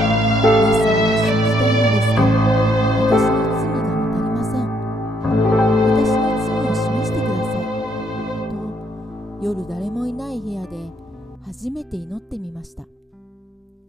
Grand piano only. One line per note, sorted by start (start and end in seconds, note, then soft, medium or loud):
0.00 0.40 A1 soft
0.43 2.13 A3 soft
0.43 2.13 G4 soft
0.43 2.13 A4 soft
2.17 3.09 A1 soft
3.11 5.20 A3 soft
3.11 5.20 G4 soft
3.11 5.21 A4 soft
5.24 8.34 A1 soft
5.31 8.41 A2 soft
5.38 8.48 A3 soft
5.45 8.55 G4 soft
5.52 8.62 A4 soft
5.59 8.69 G5 soft